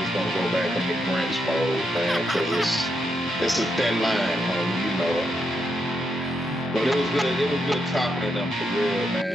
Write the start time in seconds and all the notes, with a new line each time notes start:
Already playing: A#2 F3
0.05 A#3 D4 F4
0.29 A#2 F3 A#3 D4 F4
0.54 A#3 D4 F4
0.78 C3 G3 C4 E4
1.03 G3 C4 E4
1.28 C3 G3 C4 E4
1.77 A#2 F3 A#3 D4 F4
2.02 A#3 D4 F4
2.28 A#2 F3 A#3 D4 F4
2.53 A#3 D4 F4
2.77 F2 C3 F3 A3 C4 F4
3.03 F3 A3 C4 F4
3.27 F3 A3 C4 F4
3.77 A#2 F3 A#3 D4 F4
4.01 A#3 D4 F4
4.26 A#2 F3 A#3 D4 F4
4.51 A#3 D4 F4
4.75 F2 C3 F3 A3 C4
6.75 F2 C3 F3 A3 C4
8.51 A#2 F3 A#3 D4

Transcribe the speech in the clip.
just gonna go back into Grinch mode, man, because it's it's a thin line, homie. You know it. But it was good. It was good talking to them for real, man.